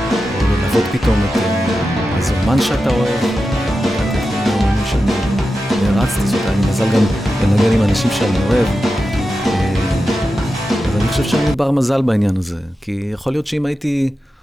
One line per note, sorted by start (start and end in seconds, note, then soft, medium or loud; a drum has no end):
0.00 0.10 A3 loud
0.09 0.38 B1 loud
0.09 0.41 B2 medium
0.09 0.41 F#3 loud
0.09 0.42 B3 loud
0.09 snare loud
0.09 open hi-hat medium
0.40 0.70 C#2 loud
0.40 0.72 C#3 loud
0.40 0.72 G#3 loud
0.40 0.72 C#4 loud
0.40 kick loud
0.40 open hi-hat medium
0.72 0.86 F#2 medium
0.72 0.88 F#3 loud
0.72 0.88 C#4 loud
0.72 0.88 F#4 loud
0.72 snare loud
0.72 open hi-hat medium
0.87 muted picked electric bass stroke soft
0.87 muted overdriven electric guitar stroke medium
0.87 muted distorted electric guitar stroke medium
1.03 1.32 D2 loud
1.03 1.34 D3 loud
1.03 1.34 A3 loud
1.03 1.35 D4 loud
1.03 kick loud
1.03 open hi-hat medium
1.34 1.63 A2 loud
1.34 1.65 A3 loud
1.34 1.66 E4 loud
1.34 1.66 A4 loud
1.34 snare loud
1.34 open hi-hat medium
1.65 1.80 A1 loud
1.65 1.80 A2 loud
1.65 1.81 E3 medium
1.65 1.81 A3 loud
1.65 snare medium
1.81 1.95 B1 medium
1.81 1.96 B2 medium
1.81 1.96 F#3 loud
1.81 1.96 B3 loud
1.81 high tom medium
1.96 2.11 D2 medium
1.96 2.12 D3 loud
1.96 2.12 A3 loud
1.96 2.12 D4 loud
1.96 mid tom loud
2.11 2.27 B1 medium
2.11 2.27 B2 medium
2.11 2.27 F#3 loud
2.11 2.28 B3 medium
2.11 floor tom medium
2.27 2.38 D2 loud
2.27 2.42 D3 medium
2.27 2.42 A3 loud
2.27 2.43 D4 medium
2.27 kick loud
2.27 open hi-hat medium
2.42 2.53 A1 medium
2.42 2.57 D3 medium
2.42 2.58 A3 medium
2.42 kick medium
2.42 open hi-hat medium
2.58 2.69 D2 medium
2.58 2.73 D3 loud
2.58 2.73 A3 loud
2.58 2.74 D4 loud
2.58 snare loud
2.58 open hi-hat medium
2.74 2.85 D2 medium
2.74 2.88 D3 medium
2.74 2.88 A3 medium
2.74 2.89 D4 medium
2.74 2.89 D5 medium
2.74 kick medium
2.74 open hi-hat medium
2.89 3.00 D2 loud
2.89 3.04 D3 medium
2.89 3.04 A3 medium
2.89 2.97 B3 medium
2.89 2.96 B4 medium
2.89 kick loud
2.89 open hi-hat medium
2.96 3.18 C#4 medium
2.96 3.21 C#5 medium
3.06 3.16 D2 medium
3.06 3.19 D3 medium
3.06 3.20 A3 loud
3.06 3.21 D4 loud
3.06 open hi-hat medium
3.20 3.32 A2 medium
3.20 3.35 D3 medium
3.20 3.35 A3 medium
3.20 3.36 B3 medium
3.20 3.37 B4 medium
3.20 snare loud
3.20 open hi-hat medium
3.37 3.48 A2 medium
3.37 3.51 D3 medium
3.37 3.51 A3 medium
3.37 3.66 C#4 medium
3.37 3.68 C#5 medium
3.37 kick medium
3.37 open hi-hat medium
3.52 3.63 D2 medium
3.52 3.66 D3 medium
3.52 3.67 A3 loud
3.52 3.67 D4 loud
3.52 kick medium
3.52 open hi-hat medium
3.67 3.78 D2 medium
3.67 3.81 D3 medium
3.67 3.82 A3 medium
3.67 3.97 D4 medium
3.67 4.00 D5 loud
3.67 kick medium
3.67 open hi-hat medium
3.83 3.94 D2 medium
3.83 3.98 D3 medium
3.83 3.98 A3 loud
3.83 3.98 D4 loud
3.83 snare loud
3.83 open hi-hat medium
3.98 4.09 D2 loud
3.98 4.13 D3 medium
3.98 4.14 A3 medium
3.98 4.21 E4 medium
3.98 4.22 E5 medium
3.98 kick medium
3.98 open hi-hat medium
4.14 4.25 D2 medium
4.14 4.29 D3 medium
4.14 4.29 A3 medium
4.14 kick medium
4.14 open hi-hat medium
4.23 4.44 F#4 medium
4.23 4.47 F#5 loud
4.29 4.41 D3 medium
4.29 4.45 D3 loud
4.29 4.45 A3 loud
4.29 4.46 D4 loud
4.29 open hi-hat medium
4.45 4.56 B1 medium
4.45 4.60 D3 medium
4.45 4.60 A3 loud
4.45 4.69 G4 medium
4.45 snare loud
4.45 open hi-hat medium
4.49 4.69 G5 loud
4.60 4.71 C2 medium
4.60 4.76 C3 medium
4.60 4.76 G3 medium
4.60 4.77 C4 loud
4.60 kick loud
4.60 open hi-hat medium
4.76 4.88 C2 medium
4.76 4.92 C3 loud
4.76 4.92 G3 loud
4.76 4.92 C4 loud
4.76 open hi-hat medium
4.92 5.03 G1 medium
4.92 5.07 C3 medium
4.92 5.07 G3 medium
4.92 kick medium
4.92 open hi-hat medium
5.07 5.19 C2 medium
5.07 5.23 C3 medium
5.07 5.23 G3 loud
5.07 5.24 C4 loud
5.07 snare loud
5.07 open hi-hat medium
5.23 5.33 C2 medium
5.23 5.38 C3 medium
5.23 5.39 G3 medium
5.23 kick medium
5.23 open hi-hat medium
5.39 5.50 C2 medium
5.39 5.54 C3 medium
5.39 5.54 G3 medium
5.39 kick loud
5.39 open hi-hat medium
5.54 5.65 C2 medium
5.54 5.69 C3 medium
5.54 5.70 G3 loud
5.54 5.71 C4 loud
5.54 open hi-hat medium
5.69 5.81 G2 medium
5.69 5.84 C3 medium
5.69 5.85 G3 medium
5.69 snare loud
5.69 open hi-hat medium
5.85 5.96 G2 medium
5.85 6.00 C3 medium
5.85 6.01 G3 medium
5.85 kick medium
5.85 open hi-hat medium
6.00 6.11 C2 medium
6.00 6.16 C3 loud
6.00 6.17 G3 medium
6.00 6.17 C4 loud
6.00 kick medium
6.00 open hi-hat medium
6.16 6.28 C2 medium
6.16 6.32 C3 medium
6.16 6.32 G3 medium
6.16 kick medium
6.16 open hi-hat medium
6.32 6.44 C2 medium
6.32 6.47 C3 medium
6.32 6.48 G3 loud
6.32 6.48 C4 loud
6.32 snare loud
6.32 open hi-hat medium
6.47 6.59 C2 medium
6.47 6.63 C3 medium
6.47 6.63 G3 medium
6.47 kick medium
6.47 open hi-hat medium
6.62 6.74 C2 medium
6.62 6.79 C3 medium
6.62 6.79 G3 medium
6.62 kick loud
6.62 open hi-hat medium
6.78 6.90 C3 medium
6.78 6.95 C3 medium
6.78 6.95 G3 medium
6.78 open hi-hat medium
6.82 6.95 C4 loud
6.94 7.05 C2 medium
6.94 7.10 C3 medium
6.94 7.10 G3 medium
6.94 snare loud
6.94 open hi-hat medium
7.09 7.21 A1 medium
7.09 7.25 C3 medium
7.09 7.25 G3 medium
7.09 kick medium
7.09 open hi-hat medium
7.25 7.36 G1 loud
7.25 7.41 G2 medium
7.25 7.42 D3 loud
7.25 7.42 G3 loud
7.25 kick medium
7.25 open hi-hat medium
7.41 7.52 D2 medium
7.41 7.56 G2 medium
7.41 7.57 D3 medium
7.41 kick medium
7.41 open hi-hat medium
7.57 7.68 G1 medium
7.57 7.72 G2 medium
7.57 7.73 D3 loud
7.57 7.73 G3 loud
7.57 snare loud
7.57 open hi-hat medium
7.73 7.83 G1 medium
7.73 7.88 G2 medium
7.73 7.88 D3 medium
7.73 7.89 D4 medium
7.73 7.89 D5 medium
7.73 kick medium
7.73 open hi-hat medium
7.89 7.99 G1 loud
7.89 8.03 G2 medium
7.89 8.04 D3 medium
7.89 7.97 B3 medium
7.89 7.95 B4 medium
7.89 kick loud
7.89 open hi-hat medium
7.95 8.19 C#4 medium
7.95 8.20 C#5 medium
8.04 8.15 G1 medium
8.04 8.19 G2 medium
8.04 8.20 D3 medium
8.04 8.20 G3 loud
8.04 open hi-hat medium
8.20 8.31 D2 medium
8.20 8.35 G2 medium
8.20 8.35 D3 medium
8.20 8.36 B3 medium
8.20 8.34 B4 medium
8.20 snare loud
8.20 open hi-hat medium
8.34 8.46 D2 medium
8.34 8.50 G2 medium
8.34 8.50 D3 medium
8.34 8.65 C#4 medium
8.34 8.64 C#5 medium
8.34 kick medium
8.34 open hi-hat medium
8.51 8.61 G1 medium
8.51 8.66 G2 medium
8.51 8.66 D3 loud
8.51 8.67 G3 loud
8.51 kick medium
8.51 open hi-hat medium
8.65 8.77 G1 medium
8.65 8.81 G2 medium
8.65 8.81 D3 medium
8.65 8.96 D4 medium
8.65 8.98 D5 medium
8.65 kick medium
8.65 open hi-hat medium
8.82 8.93 G1 medium
8.82 8.97 G2 medium
8.82 8.98 D3 loud
8.82 8.98 G3 loud
8.82 snare loud
8.82 open hi-hat medium
8.96 9.08 G1 medium
8.96 9.12 G2 medium
8.96 9.12 D3 medium
8.96 9.20 E4 medium
8.96 9.19 E5 medium
8.96 kick medium
8.96 open hi-hat medium
9.13 9.24 G1 loud
9.13 9.28 G2 medium
9.13 9.28 D3 medium
9.13 kick loud
9.13 open hi-hat medium
9.19 9.43 F#4 medium
9.19 9.42 F#5 loud
9.28 9.39 G2 medium
9.28 9.44 G2 medium
9.28 9.44 D3 loud
9.28 9.44 G3 loud
9.28 open hi-hat medium
9.43 9.54 G1 medium
9.43 9.59 G2 medium
9.43 9.59 D3 medium
9.43 9.66 G4 medium
9.43 9.65 G5 loud
9.43 snare loud
9.43 open hi-hat medium
9.60 9.70 G1 medium
9.60 9.75 G2 medium
9.60 9.75 D3 medium
9.60 kick medium
9.60 open hi-hat medium
9.75 9.86 A1 medium
9.75 9.90 A2 medium
9.75 9.91 E3 loud
9.75 9.91 A3 loud
9.75 kick medium
9.75 open hi-hat medium
9.91 10.02 E1 medium
9.91 10.05 A2 medium
9.91 10.06 E3 medium
9.91 kick medium
9.91 open hi-hat medium
10.06 10.17 A1 medium
10.06 10.21 A2 medium
10.06 10.22 E3 loud
10.06 10.22 A3 loud
10.06 snare loud
10.06 open hi-hat medium
10.22 10.33 A1 medium
10.22 10.37 A2 medium
10.22 10.37 E3 medium
10.22 kick medium
10.22 open hi-hat medium
10.38 10.49 A1 medium
10.38 10.52 A2 medium
10.38 10.52 E3 medium
10.38 kick loud
10.38 open hi-hat medium
10.54 10.65 A1 medium
10.54 10.68 A2 loud
10.54 10.69 E3 loud
10.54 10.69 A3 loud
10.54 open hi-hat medium
10.69 10.80 E2 medium
10.69 10.83 A2 medium
10.69 10.84 E3 medium
10.69 snare loud
10.69 open hi-hat medium
10.84 10.95 E2 medium
10.84 10.99 A2 medium
10.84 10.99 E3 medium
10.84 kick medium
10.84 open hi-hat medium
11.00 11.11 A1 medium
11.00 11.15 A2 loud
11.00 11.15 E3 loud
11.00 11.15 A3 loud
11.00 kick medium
11.00 open hi-hat medium
11.15 11.26 A1 medium
11.15 11.30 A2 medium
11.15 11.30 E3 medium
11.15 kick medium
11.15 open hi-hat medium
11.31 11.43 A1 medium
11.31 11.45 A2 medium
11.31 11.46 E3 loud
11.31 11.46 A3 loud
11.31 snare loud
11.31 open hi-hat medium
11.46 11.54 A1 medium
11.46 11.54 A2 medium
11.46 11.54 E3 medium
11.46 kick medium
11.46 open hi-hat medium